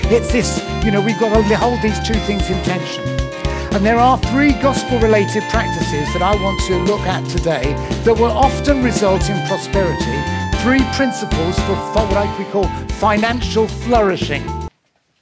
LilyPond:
<<
  \new Staff \with { instrumentName = "Soprano saxophone" } { \time 4/4 \key f \major \tempo 4 = 114 d''8. f''8. g''8 a''8 bes''8 a''8 g''8 | f''4 des''2~ des''8 r8 | f''8. g''8. a''2 c'''8~ | c'''4. r2 r8 |
d''8. f''8~ f''32 a''32 g''8 a''8 bes''8 a''4 | g''8 g''4 f''4 r4. | r1 | }
  \new Staff \with { instrumentName = "Tine electric piano" } { \time 4/4 \key f \major <e' f' g' c''>8. <d' f' g' c''>4. r16 <e' f' g' c''>4~ <e' f' g' c''>16 r16 | <ees' f' aes' c''>8. <ees' f' aes' des''>4. r16 <ees' f' aes' des''>4~ <ees' f' aes' des''>16 r16 | <d' f' a' c''>8. <d' f' a' bes' c''>4. r16 <d' f' a' d''>4~ <d' f' a' d''>16 r16 | <d' f' g' bes'>8. <d' f' g' bes'>4. r16 <d' f' g' c''>4~ <d' f' g' c''>16 r16 |
<e' f' g' c''>8. <d' f' g' bes' c''>4. r16 <e' f' g' c''>4~ <e' f' g' c''>16 r16 | <d' g' a' c''>8 <d' g' a' c''>8 r8 <d' g' a' c''>8 <d' g' a' c''>8 r16 <d' g' a' c''>16 r4 | a'16 g'16 a'4 g'4 f'4 a'8 | }
  \new Staff \with { instrumentName = "Tine electric piano" } { \time 4/4 \key f \major r1 | r1 | r1 | r1 |
r1 | r1 | <g a e'>2~ <g a e'>8 <g a e'>8 r4 | }
  \new Staff \with { instrumentName = "Clean electric guitar" } { \time 4/4 \key f \major <g c' f'>16 r16 <g c' g'>16 <g c' f'>16 r16 <g c' f'>16 r8. <g c' f'>16 <g c' f'>16 r8 <g c' f'>16 <g c' f'>16 r16 | <f c' ees'>16 r16 <f c' f'>16 <f c' ees'>16 r16 <f c' ees'>16 r8. <f c' ees'>16 <f c' ees'>16 r8 <f c' ees'>16 <f c' ees'>16 r16 | <a d' f'>16 r16 <a d' g'>16 <a d' f'>16 r16 <a d' f'>16 r8. <a d' f'>16 <a d' f'>16 r8 <a d' f'>16 <a d' f'>16 r16 | <bes d' f'>16 r16 <bes d' g'>16 <bes d' f'>16 r16 <bes d' f'>16 r8. <bes d' f'>16 <bes d' f'>16 r8. <bes d' f'>16 r16 |
<c' f' g'>16 r16 <c' f' a'>16 <c' f' g'>16 r16 <c' f' g'>16 r8. <c' f' g'>16 <c' f' g'>16 r8 <c' f' g'>16 <c' f' g'>16 r16 | <a d' g'>8 <a d' a'>8 r8 <a d' g'>8 <a d' g'>8 r16 <a d' g'>16 <a d' g'>8 r8 | <c' e' a'>16 r16 <c' e' a'>16 <c' e' c''>16 <c' e' a'>16 r8 <c' e' a'>16 r16 <c' e' a'>16 <c' e' c''>16 r8 <c' e' a'>16 r8 | }
  \new Staff \with { instrumentName = "Analog synth pad" } { \time 4/4 \key f \major << { <g d'>1 | ees'1 | <a d'>1 | <bes f'>1 |
<d' g'>1 | <a g'>1 | <a a'>1 | } \\ { <c f>1~ | <c f>1 | bes,1 | d1 |
<c f>1 | d1 | f1 | } >> }
  \new Staff \with { instrumentName = "Fingered electric bass" } { \clef bass \time 4/4 \key f \major d,8 r16 d,16 r16 d,16 d8. r16 d,8 d,8 d,8 | des,8 r16 des,16 des8 r16 c8 r16 des,8 des,8 b,,8 | bes,,8 r16 bes,,16 r16 bes,,16 bes,8. r16 bes,,8 bes,,8 des,8 | c,8 r16 c,16 r16 c,16 c8. r16 c,8 c,8 ees,8 |
d,8 r16 d,16 r16 d,16 d8. r16 d,8 d,8 ges,8 | f,,8 f,,8 r8 f,,8 f,,8 r16 f,,16 f,,8 r8 | f,,8 r16 f,,16 r16 f,,16 f,8 c,8 r8 a,,8 ees,8 | }
  \new DrumStaff \with { instrumentName = "Drums" } \drummode { \time 4/4 <hh bd>16 hh16 <hh bd>16 hh16 sn16 hh16 <hh bd>16 <hh sn>16 hh16 hh16 <hh bd>16 hh16 sn16 hh16 <hh sn>16 hh16 | <hh bd>16 hh16 <hh bd>16 hh16 sn16 <hh sn>16 hh16 <hh sn>16 <hh bd>16 hh16 <hh bd>16 hh16 sn16 hh16 <hho sn>16 hh16 | <hh bd>16 hh16 <hh bd>16 hh16 sn16 <hh sn>16 <hh bd>16 <hh sn>16 hh16 hh16 <hh bd>16 hh16 sn16 hh16 <hh sn>16 hh16 | <hh bd>16 hh16 <hh bd>16 hh16 sn16 <hh sn>16 hh16 hh16 <hh bd>16 hh16 <hh bd>16 hh16 sn16 <hh sn>16 <hh sn>16 hh16 |
<hh bd>16 hh16 <hh bd>16 hh16 sn16 hh16 <hh bd>16 <hh sn>16 hh16 hh16 <hh bd>16 hh16 sn16 <hh sn>16 hh16 hh16 | <cymc bd sn>8 <bd sn>8 r8 <bd sn>8 <bd sn>8. <bd sn>16 <cymc bd sn>4 | <hh bd>16 hh16 <hh bd>16 hh16 sn16 <hh sn>16 <hh bd>16 <hh sn>16 hh16 hh16 <hh bd>16 hh16 sn16 <hh sn>16 hh16 hh16 | }
>>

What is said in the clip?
It's this, you know, we've got to hold these two things in tension. And there are three gospel related practices that I want to look at today that will often result in prosperity. Three principles for what we call financial flourishing.